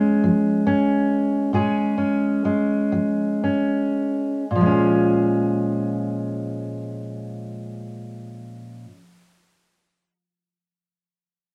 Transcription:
0.00 1.53 G#3 soft
0.00 0.66 C#4 soft
0.00 1.54 G#4 soft
0.24 0.99 F3 soft
0.67 1.54 C#4 soft
1.53 2.34 A#2 soft
1.53 2.44 G#3 soft
1.53 1.97 C#4 soft
1.53 4.44 G#4 soft
1.98 3.42 C#4 soft
2.45 4.60 G#3 soft
2.92 3.84 F3 soft
3.44 4.44 C#4 soft
4.51 8.85 A#2 soft
4.55 8.90 F3 soft
4.61 8.95 G#3 soft
4.66 9.00 C#4 soft
4.71 9.05 G#4 soft

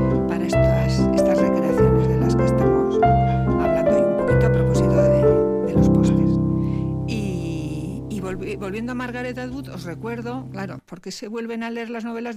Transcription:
0.00 0.12 C2 soft
0.00 0.11 G3 soft
0.00 0.11 C4 soft
0.00 0.11 E4 soft
0.00 0.13 G4 medium
0.00 0.12 B4 medium
0.00 0.12 C5 medium
0.11 0.50 G3 soft
0.11 0.51 C4 soft
0.11 0.51 E4 soft
0.53 0.96 C2 soft
0.53 1.18 E5 medium
0.98 1.36 G3 soft
0.98 1.36 C4 soft
0.98 1.37 E4 soft
1.18 1.39 D5 medium
1.38 1.76 G3 soft
1.38 1.76 C4 soft
1.38 1.76 E4 soft
1.38 1.69 C5 medium
1.69 1.79 B4 soft
1.77 2.18 C2 soft
1.77 2.40 A4 medium
2.20 2.58 A3 soft
2.20 2.58 C4 soft
2.20 2.59 F4 soft
2.39 2.61 C5 medium
2.61 3.02 A3 soft
2.61 3.02 C4 soft
2.61 3.02 F4 soft
2.61 2.94 G4 medium
2.94 3.05 A4 soft
3.02 3.44 C2 soft
3.02 3.66 F5 medium
3.46 3.84 G#3 soft
3.46 3.85 C4 soft
3.46 3.85 F4 soft
3.65 3.87 E5 medium
3.86 4.26 G#3 soft
3.86 4.26 C4 soft
3.86 4.26 F4 soft
3.86 4.19 D5 medium
4.19 4.30 C5 soft
4.28 4.74 C2 soft
4.28 4.99 B4 medium
4.74 5.21 G3 soft
4.74 5.21 D4 soft
4.74 5.22 F4 soft
4.97 5.24 D5 medium
5.23 5.73 G3 soft
5.23 5.73 D4 soft
5.23 5.74 F4 soft
5.23 5.64 A4 medium
5.64 5.77 B4 soft
5.75 9.47 C2 soft
5.75 9.48 G2 soft
5.75 9.48 E3 soft
5.75 9.48 G3 soft
5.75 9.49 C4 soft
5.75 9.49 E4 soft
5.75 9.47 C5 soft

